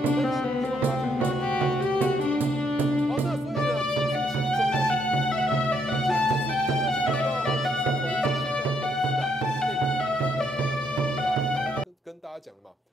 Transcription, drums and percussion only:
0.04 riq, frame drum
0.64 riq, frame drum
0.82 riq, frame drum
1.21 riq, frame drum
1.61 frame drum
1.80 riq, frame drum
2.01 riq, frame drum
2.21 riq
2.40 riq, frame drum
2.60 frame drum
2.79 riq, frame drum
2.98 riq, frame drum
3.17 riq, frame drum
3.57 frame drum
3.76 frame drum
3.96 frame drum
4.34 frame drum
4.55 frame drum
4.74 frame drum
4.94 frame drum
5.13 frame drum
5.52 frame drum
5.71 frame drum
5.92 frame drum
6.10 frame drum
6.30 frame drum
6.69 frame drum
6.89 frame drum
7.08 frame drum
7.47 frame drum
7.67 frame drum
7.86 frame drum
8.25 frame drum
8.45 frame drum
8.65 frame drum
9.04 frame drum
9.23 frame drum
9.41 frame drum
9.62 frame drum
9.81 frame drum
10.20 frame drum
10.41 frame drum
10.59 frame drum
10.78 frame drum
10.97 frame drum
11.36 frame drum
11.56 frame drum
11.77 frame drum

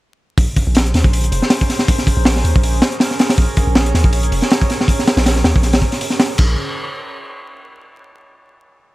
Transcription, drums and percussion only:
0.38 kick, open hi-hat
0.56 kick, open hi-hat
0.75 snare, open hi-hat
0.86 closed hi-hat
0.94 snare, open hi-hat
1.04 kick
1.13 open hi-hat
1.24 closed hi-hat
1.32 open hi-hat
1.42 snare
1.50 snare, open hi-hat
1.61 kick
1.69 snare, open hi-hat
1.79 snare
1.88 kick, open hi-hat
1.98 snare
2.07 kick, open hi-hat
2.25 snare, open hi-hat
2.36 snare
2.45 open hi-hat
2.56 kick
2.63 open hi-hat
2.82 snare, open hi-hat
2.92 closed hi-hat
3.00 snare, open hi-hat
3.11 snare
3.19 snare, open hi-hat
3.29 snare, open hi-hat
3.38 kick, open hi-hat
3.57 kick, open hi-hat
3.75 snare, open hi-hat
3.86 closed hi-hat
3.94 snare, open hi-hat
4.04 kick
4.13 open hi-hat
4.23 closed hi-hat
4.32 open hi-hat
4.42 snare
4.51 snare, open hi-hat
4.61 kick
4.70 snare, open hi-hat
4.81 snare
4.88 kick, open hi-hat
4.99 snare
5.07 snare, open hi-hat
5.17 snare, open hi-hat
5.26 snare, open hi-hat
5.36 snare
5.44 snare, open hi-hat
5.56 kick
5.63 snare, open hi-hat
5.73 snare, open hi-hat
5.82 kick
5.92 snare, open hi-hat
6.01 open hi-hat
6.10 snare
6.20 snare, open hi-hat
6.38 kick, crash

